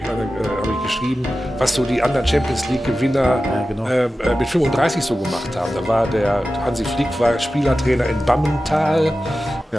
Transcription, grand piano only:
\new Staff \with { instrumentName = "Grand piano" } { \time 4/4 \key ees \major \tempo 4 = 150 r16 <ces' c' g'>8 r16 <ces' c' g'>16 r16 <ces' c' g'>8 r4 <c' fes' fis'>4 | r16 <bes d' f'>8 r16 <bes d' f'>16 r16 <bes d' f'>4 r8 <bes d' f'>4 | <c' ees' f'>8 <c' ees' f'>8 r4. <bes d' f'>8 r8 <bes d' f'>8 | <c' f' g'>8. r16 <c' f' g'>8. r16 <c' f' g'>8. r16 <c' f' bes'>8. r16 |
<c' d' aes'>8. r16 <c' d' aes'>8. r16 <c' d' aes'>8. r16 <c' d' bes'>8. r16 | <d' ees' bes'>8. r16 <d' ees' bes'>8. r16 <d' ees' c''>8. r16 <d' ees' bes'>8. r16 | }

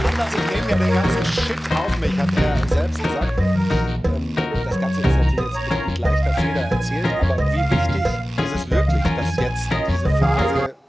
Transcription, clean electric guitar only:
\new Staff \with { instrumentName = "Clean electric guitar" } { \time 4/4 \key ees \dorian \tempo 4 = 180 r4 <ees' ges' bes'>8 r4. <ees' ges' bes'>8 r8 | r4 <ees' ges' c''>8 r4. <ees' ges' bes'>8 r8 | r4 <ees' ges' bes'>8 r4. <ees' ges' bes'>8 r8 | r4 <ees' ges' bes'>8 r4. <ees' ges' bes'>8 r8 |
r4 <des' f' bes'>8 r4. <des' f' bes'>8 r8 | r4 <des' f' bes'>8 r4. <des' f' bes'>8 r8 | r4 <des' f' aes'>8 r4. <des' f' bes'>8 r8 | r4 <des' f' bes'>8 r4. <des' f' bes'>8 r8 | }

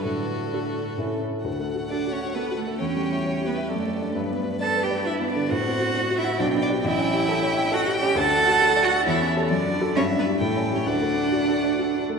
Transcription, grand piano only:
\new Staff \with { instrumentName = "Grand piano" } { \time 3/4 \key d \major \tempo 4 = 133 a,4 <d' fis' a'>4 <a, cis' e' a'>4 | \tuplet 3/2 { d,8 a8 fis'8 a'8 fis'8 fis''8 a'8 fis'8 a8 } | \tuplet 3/2 { e,8 g8 e'8 cis''8 g'8 e''8 fis,8 a8 <d' d''>8 } | \tuplet 3/2 { g,8 b8 d'8 d''8 b'8 d''8 d'8 b8 d8 } |
\tuplet 3/2 { a,8 c'8 fis'8 c''8 fis'8 fis''8 b,,8 b8 <g' d''>8 } | \tuplet 3/2 { a,,8 cis'8 g'8 a'8 cis''8 g''8 a'8 g'8 cis'8 } | \tuplet 3/2 { d,8 d'8 fis'8 a'8 d''8 fis''8 e,8 cis'8 <g' a'>8 } | \tuplet 3/2 { fis,8 d'8 <fis' a'>8 g,8 d'8 <e' g'>8 a,8 cis'8 <e' g'>8 } |
\tuplet 3/2 { d,8 a8 d'8 fis'8 a'8 d''8 fis'8 d'8 a8 } | }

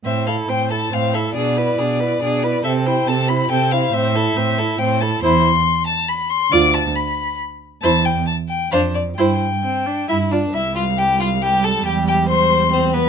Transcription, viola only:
\new Staff \with { instrumentName = "Viola" } { \time 3/4 \key a \minor \tempo 4 = 138 c'8 e'8 c'8 e'8 c'8 e'8 | d'8 e'8 d'8 e'8 d'8 e'8 | c'8 e'8 c'8 e'8 c'8 e'8 | c'8 e'8 c'8 e'8 c'8 e'8 |
\key c \major e'8 r2 r8 | f'8 r2 r8 | e'8 r4. d'8 r8 | e'8 r8 c'8 d'8 e'8 f'8 |
g2.~ | g2. | }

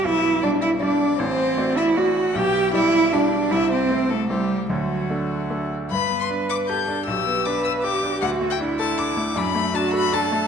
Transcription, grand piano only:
\new Staff \with { instrumentName = "Grand piano" } { \time 3/4 \key g \major \tempo 4 = 155 <b,, b,>4 <g g' d''>4 <g g' d''>4 | <a,, a,>4 <a fis' d''>4 <a fis' d''>4 | <b,, b,>4 <g g' d''>4 <g g' d''>4 | <c, c>4 <a e' c''>4 <a e' c''>4 |
<d, d>4 <a d' a'>4 <a d' a'>4 | g,8 b8 d'8 b'8 g'8 d'8 | b,,8 b8 d'8 b'8 g'8 d'8 | d,8 a8 d'8 a'8 d'8 a8 |
fis,8 a8 d'8 a'8 d'8 a8 | }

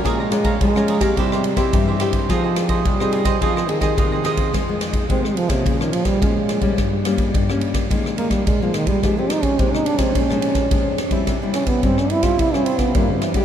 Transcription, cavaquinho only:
\new Staff \with { instrumentName = "Cavaquinho" } { \time 4/4 \key f \minor \tempo 4 = 107 <aes' des'' f'' bes''>16 <des'' f'' bes''>16 r16 <des'' f'' bes''>8 <des'' f'' bes''>16 <aes' des'' f'' bes''>16 <des'' f'' bes''>16 <e' g' c'' e''>16 <g' c'' e''>16 r16 <g' c'' e''>16 <e' g' c'' e''>16 <g' c'' e''>16 <e' g' c'' e''>8 | <f' aes' c'' ees''>16 <aes' c'' ees''>16 r16 <aes' c'' ees''>8 <aes' c'' ees''>16 <f' aes' c'' ees''>16 <aes' c'' ees''>16 <f' aes' c'' ees''>16 <aes' c'' ees''>16 r16 <aes' c'' ees''>16 <f' aes' c'' ees''>16 <aes' c'' ees''>16 <f' aes' c'' ees''>8 | r1 | r1 |
r1 | r1 | }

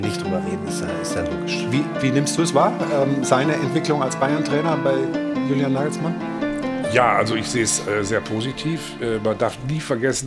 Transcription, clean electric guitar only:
\new Staff \with { instrumentName = "Clean electric guitar" } { \clef bass \time 4/4 \key d \minor \tempo 4 = 141 d8 f8 a8 d'8 d''8 d8 f8 a8 | d8 f8 a8 d'8 d''8 d8 f8 a8 | a,8 cis8 e8 a8 cis'8 a,8 cis8 e8 | f,8 c8 f8 a8 c'8 f,8 c8 f8 |
<d f a d'>1~ | <d f a d'>1 | }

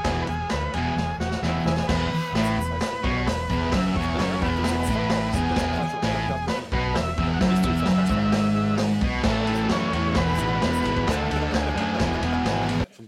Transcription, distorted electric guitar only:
\new Staff \with { instrumentName = "Distorted electric guitar" } { \clef bass \time 4/4 \key e \mixolydian \tempo 4 = 130 <e, b, e>8 r4 <e, b, e>8 r4 <e, b, e>8 r8 | e,8 r8 a,8 e,8 r8 b,8 e,8 e,8 | fis,8 e,8 fis,8 e,4 a,4 e,8 | e,8 r8 a,8 e,8 r8 b,8 e,8 e,8 |
fis,8 e,8 fis,8 gis,2 b,8 | <a, e a>8 <e a>8 <a, e a>8 <a, e a>8 <e, b, e>8 <e, b, e>8 <e, b, e>8 <b, e>8 | <d a d'>8 <a d'>8 <d a d'>8 <d a d'>8 <e, b, e>8 <e, b, e>8 <e, b, e>8 <b, e>8 | }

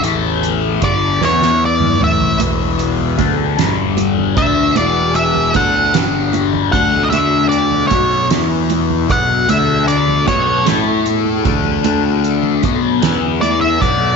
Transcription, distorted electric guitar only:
\new Staff \with { instrumentName = "Distorted electric guitar" } { \clef bass \time 6/8 \key d \lydian \tempo 4. = 51 <a, e a>4 <g, d g>8 <e b e'>4 <a, e a>8 | <e, b, e>4 <d a d'>8 <g, d g>4 <d a d'>8 | <e, b, e>4 <d a d'>8 <g, d g>4 <d a d'>8 | <d a d'>4 <b, fis b>8 <e b e'>4 <b, fis b>8 |
<d a d'>4 <b, fis b>8 <a e' a'>4 <d a d'>8 | <d a d'>4 <b, fis b>8 <e b e'>4 <b, fis b>8 | }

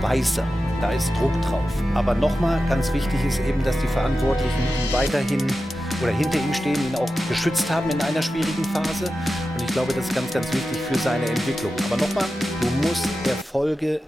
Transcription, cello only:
\new Staff \with { instrumentName = "Cello" } { \clef bass \time 4/4 \key e \minor \tempo 4 = 143 fis8 e4. e2 | g4. e4. fis4~ | fis8 dis4. dis2 | g4. e4. fis4~ |
fis8 e4. e2 | g4. e4. fis4~ | fis8 dis4. dis2 | g4. e4. fis4 | }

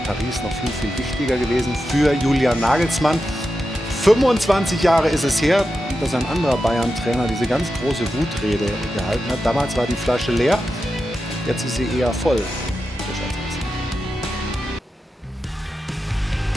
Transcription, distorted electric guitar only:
\new Staff \with { instrumentName = "Distorted electric guitar" } { \clef bass \time 4/4 \key a \mixolydian \tempo 4 = 97 <e, b, e>2 <e, b, e>2 | <a, e a>2 <a, e a>2 | <a, e a>2 <a, e a>2 | <a, e a>2 <a, e a>2 |
<a, e a>2 <a, e a>2 | <b,, fis, b,>8 <b,, fis,>8 <g, d g>8 <e, b, e>8 <b,, fis, b,>8 <b,, fis,>8 <cis, gis, cis>8 <b,, fis, b,>8 | }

